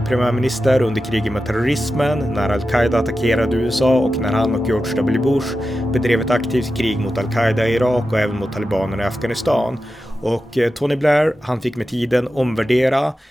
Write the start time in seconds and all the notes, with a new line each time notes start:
Already playing: D2 A2 A3 C4 D4 A4 C5 F5
0.36 A4
9.72 D2 A2 D4
12.11 C5